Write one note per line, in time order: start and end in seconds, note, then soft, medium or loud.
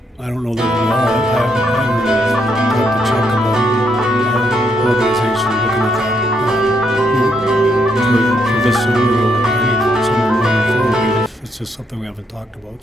0.57 0.73 A2 medium
0.57 6.48 A2 medium
0.57 0.75 E3 medium
0.57 0.76 B3 medium
0.57 0.76 E4 medium
0.57 0.91 E4 medium
0.75 0.83 A2 medium
0.75 0.84 E3 soft
0.75 0.84 B3 medium
0.75 0.82 E4 medium
0.83 1.01 E3 soft
0.83 1.00 B3 soft
0.83 0.97 E4 soft
0.91 1.07 G4 medium
0.98 1.06 E3 soft
0.98 1.07 B3 soft
0.98 1.07 E4 soft
1.06 1.23 A2 medium
1.06 1.24 E3 medium
1.06 1.25 B3 medium
1.06 1.26 E4 medium
1.06 1.36 A4 medium
1.24 1.32 A2 medium
1.24 1.33 E3 medium
1.24 1.33 B3 medium
1.24 1.31 E4 medium
1.32 1.50 E3 soft
1.32 1.48 B3 soft
1.32 1.46 E4 soft
1.36 1.56 C5 medium
1.36 1.40 D5 medium
1.48 1.55 E3 soft
1.48 1.56 B3 soft
1.48 1.56 E4 soft
1.55 1.72 A2 medium
1.55 1.73 E3 medium
1.55 1.74 B3 medium
1.55 1.75 E4 medium
1.55 1.63 B4 medium
1.63 1.74 B4 medium
1.63 1.67 D5 medium
1.73 1.81 A2 soft
1.73 1.82 E3 soft
1.73 1.83 B3 soft
1.73 1.81 E4 soft
1.73 1.78 D5 medium
1.78 1.97 E4 soft
1.78 1.88 B4 medium
1.84 1.99 E3 soft
1.84 1.99 B3 soft
1.84 2.04 C5 medium
1.98 2.06 E3 soft
1.98 2.06 B3 soft
1.98 2.05 E4 soft
2.04 2.21 G2 medium
2.04 2.23 D3 medium
2.04 2.24 B3 medium
2.04 2.24 E4 medium
2.04 2.34 B4 medium
2.22 2.30 G2 medium
2.22 2.31 D3 medium
2.22 2.32 B3 medium
2.22 2.30 E4 medium
2.31 2.48 D3 soft
2.31 2.47 B3 soft
2.31 2.45 E4 soft
2.31 2.38 D5 medium
2.38 2.49 G4 medium
2.46 2.55 D3 soft
2.46 2.55 B3 soft
2.46 2.54 E4 soft
2.46 2.53 A4 medium
2.53 2.72 G2 medium
2.53 2.73 D3 medium
2.53 2.71 G4 medium
2.57 2.73 B3 medium
2.57 2.74 E4 medium
2.71 2.80 G2 medium
2.71 2.81 D3 medium
2.71 2.81 B3 medium
2.71 2.86 A4 medium
2.77 2.79 E4 soft
2.77 2.96 E4 soft
2.82 2.97 D3 soft
2.82 2.97 B3 soft
2.86 3.00 G4 medium
2.97 3.04 D3 soft
2.97 3.05 B3 soft
2.97 3.04 E4 soft
2.97 3.03 A4 medium
3.03 3.20 G2 medium
3.03 3.22 D3 medium
3.03 3.22 B3 medium
3.03 3.23 E4 medium
3.03 3.12 G4 medium
3.12 3.23 G4 medium
3.12 3.16 A4 medium
3.21 3.29 G2 soft
3.21 3.30 D3 soft
3.21 3.30 B3 soft
3.21 3.28 E4 soft
3.21 3.27 A4 medium
3.27 3.44 E4 soft
3.27 3.37 G4 medium
3.31 3.47 D3 soft
3.31 3.46 B3 soft
3.37 3.53 E4 medium
3.45 3.53 B3 soft
3.45 3.53 E4 soft
3.49 3.53 D3 soft
3.53 3.69 B2 medium
3.53 3.71 D3 medium
3.53 3.71 B3 medium
3.53 3.87 D4 medium
3.53 3.72 F#4 medium
3.70 3.78 B2 medium
3.70 3.79 D3 medium
3.70 3.78 B3 medium
3.70 3.76 F#4 medium
3.78 3.95 D3 soft
3.78 3.95 B3 soft
3.78 3.93 F#4 soft
3.87 3.99 E4 medium
3.94 4.01 D3 soft
3.94 4.02 B3 soft
3.94 4.02 F#4 medium
3.99 4.18 B2 soft
3.99 4.19 D3 medium
3.99 4.20 B3 medium
3.99 4.36 F#4 medium
3.99 4.03 A4 medium
4.03 4.20 F#4 medium
4.19 4.27 B2 medium
4.19 4.28 D3 soft
4.19 4.26 B3 medium
4.19 4.25 F#4 medium
4.26 4.44 D3 soft
4.26 4.43 B3 soft
4.26 4.42 F#4 soft
4.36 4.52 B4 medium
4.43 4.50 D3 soft
4.43 4.51 B3 soft
4.43 4.51 F#4 soft
4.51 4.65 B2 medium
4.51 4.67 D3 medium
4.51 4.68 B3 medium
4.51 4.69 F#4 medium
4.51 4.86 A4 medium
4.67 4.76 B2 soft
4.67 4.77 D3 soft
4.67 4.77 B3 soft
4.67 4.76 F#4 medium
4.77 4.93 D3 soft
4.77 4.92 B3 soft
4.77 4.90 F#4 soft
4.86 5.01 B4 medium
4.91 4.99 D3 soft
4.91 5.00 B3 soft
4.91 5.00 F#4 soft
4.99 5.16 A2 medium
4.99 5.17 D3 medium
4.99 5.18 A3 medium
4.99 5.19 F#4 medium
4.99 5.36 A4 medium
5.17 5.26 A2 soft
5.17 5.26 D3 medium
5.17 5.26 A3 medium
5.17 5.23 F#4 medium
5.25 5.43 D3 soft
5.25 5.41 A3 soft
5.25 5.39 F#4 soft
5.36 5.46 F#4 medium
5.40 5.50 A3 soft
5.40 5.49 F#4 soft
5.45 5.49 D3 soft
5.45 5.51 A4 medium
5.50 5.65 A2 medium
5.50 5.67 D3 medium
5.50 5.68 A3 medium
5.50 5.69 F#4 medium
5.50 5.68 F#4 medium
5.66 5.75 A2 soft
5.66 5.76 D3 soft
5.66 5.74 A3 medium
5.66 5.73 F#4 medium
5.66 5.81 G4 medium
5.74 5.91 D3 soft
5.74 5.89 A3 soft
5.74 5.88 F#4 soft
5.81 5.95 F#4 medium
5.81 5.85 A4 medium
5.89 5.97 D3 soft
5.89 5.98 A3 soft
5.89 5.98 F#4 soft
5.95 6.13 A2 medium
5.95 6.14 D3 medium
5.95 5.99 A4 medium
5.99 6.16 A3 medium
5.99 6.33 F#4 medium
5.99 6.16 F#4 medium
6.14 6.23 A2 soft
6.14 6.24 D3 soft
6.14 6.22 A3 medium
6.14 6.21 F#4 soft
6.22 6.41 D3 soft
6.22 6.39 A3 soft
6.22 6.38 F#4 soft
6.33 6.48 D4 medium
6.39 6.47 D3 soft
6.39 6.48 A3 soft
6.39 6.48 F#4 soft
6.47 6.62 G2 medium
6.47 11.26 A2 medium
6.47 6.63 E3 medium
6.47 6.64 C4 medium
6.47 6.83 G4 medium
6.47 6.65 G4 medium
6.63 6.72 G2 medium
6.63 6.73 E3 medium
6.63 6.72 C4 medium
6.63 6.70 G4 medium
6.71 6.90 E3 soft
6.71 6.89 C4 soft
6.71 6.87 G4 soft
6.83 6.98 B4 medium
6.88 6.94 E3 soft
6.88 6.95 C4 soft
6.88 6.96 G4 soft
6.95 7.13 G2 medium
6.95 7.14 E3 medium
6.95 7.15 C4 medium
6.95 7.15 G4 medium
6.95 7.32 C5 medium
7.14 7.22 G2 soft
7.14 7.23 E3 medium
7.14 7.23 C4 medium
7.14 7.21 G4 medium
7.22 7.40 E3 soft
7.22 7.39 C4 soft
7.22 7.37 G4 soft
7.32 7.48 E5 medium
7.39 7.46 E3 soft
7.39 7.47 C4 soft
7.39 7.47 G4 soft
7.46 7.63 G2 medium
7.46 7.64 E3 medium
7.46 7.65 C4 medium
7.46 7.66 G4 medium
7.46 7.86 C5 medium
7.64 7.72 G2 soft
7.64 7.73 E3 soft
7.64 7.72 C4 soft
7.64 7.70 G4 medium
7.72 7.90 E3 soft
7.72 7.89 C4 soft
7.72 7.87 G4 soft
7.86 7.96 G4 soft
7.86 7.97 C5 medium
7.86 7.89 D5 medium
7.90 7.97 E3 soft
7.90 7.97 C4 soft
7.95 8.12 B2 medium
7.95 8.13 D3 medium
7.95 8.15 B3 medium
7.95 8.15 F#4 medium
7.95 8.31 B4 medium
8.13 8.21 B2 medium
8.13 8.22 D3 medium
8.13 8.22 B3 soft
8.13 8.19 F#4 medium
8.20 8.38 B3 soft
8.20 8.36 F#4 soft
8.25 8.39 D3 soft
8.31 8.46 C5 medium
8.37 8.44 D3 soft
8.37 8.45 B3 soft
8.37 8.45 F#4 medium
8.44 8.60 B2 medium
8.44 8.62 D3 medium
8.44 8.63 B3 medium
8.44 8.64 F#4 medium
8.44 8.75 D5 loud
8.61 8.70 B2 soft
8.61 8.71 D3 medium
8.61 8.71 B3 medium
8.65 8.69 F#4 medium
8.70 8.88 D3 soft
8.70 8.87 B3 soft
8.70 8.85 F#4 soft
8.75 8.96 F#5 medium
8.75 8.79 G#5 medium
8.86 8.94 D3 soft
8.86 8.95 B3 soft
8.86 8.95 F#4 soft
8.95 9.10 B2 medium
8.95 9.11 D3 medium
8.95 9.13 B3 medium
8.95 9.13 F#4 medium
8.95 9.45 D5 medium
9.11 9.20 B2 soft
9.11 9.20 D3 medium
9.11 9.20 B3 medium
9.11 9.17 F#4 soft
9.18 9.35 B3 soft
9.18 9.33 F#4 soft
9.23 9.37 D3 soft
9.35 9.44 D3 soft
9.35 9.44 B3 soft
9.35 9.43 F#4 soft
9.44 9.61 A2 medium
9.44 9.62 D3 medium
9.44 9.63 A3 medium
9.44 9.80 F#4 medium
9.44 9.63 F#4 medium
9.62 9.70 A2 soft
9.62 9.71 D3 medium
9.62 9.70 A3 medium
9.62 9.69 F#4 medium
9.70 9.86 D3 soft
9.70 9.86 A3 soft
9.70 9.83 F#4 soft
9.80 9.95 G4 medium
9.84 9.94 D3 soft
9.84 9.94 A3 soft
9.84 9.93 F#4 soft
9.94 10.10 A2 medium
9.94 10.12 D3 medium
9.94 10.12 A3 medium
9.94 10.13 F#4 medium
9.94 10.29 A4 medium
10.11 10.19 A2 soft
10.11 10.20 D3 medium
10.11 10.18 A3 medium
10.11 10.17 F#4 medium
10.18 10.36 D3 soft
10.18 10.34 A3 soft
10.18 10.32 F#4 soft
10.29 10.41 C5 medium
10.34 10.43 D3 soft
10.34 10.43 A3 soft
10.34 10.42 F#4 soft
10.41 10.59 A2 medium
10.41 10.60 D3 medium
10.41 10.61 A3 medium
10.41 10.79 B4 medium
10.41 10.45 D5 medium
10.45 10.62 F#4 medium
10.60 10.68 A2 soft
10.60 10.69 D3 medium
10.60 10.68 A3 soft
10.60 10.66 F#4 soft
10.68 10.85 D3 soft
10.68 10.84 A3 soft
10.68 10.82 F#4 soft
10.79 10.91 F#4 soft
10.79 10.93 C5 medium
10.85 10.93 D3 soft
10.85 10.92 A3 soft
10.92 11.07 C3 medium
10.92 11.09 E3 medium
10.92 11.10 A3 medium
10.92 11.11 E4 medium
10.92 11.26 A4 medium
11.08 11.17 C3 medium
11.08 11.18 E3 medium
11.08 11.17 A3 soft
11.08 11.15 E4 medium
11.16 11.26 E3 soft
11.16 11.26 A3 soft
11.16 11.26 E4 soft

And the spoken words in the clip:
I don't know that it will. I, I haven't. I haven't really talked to Chuck about our organization looking at that um, move, for for this summer or any summer moving forward. We just it's just something we haven't talked about.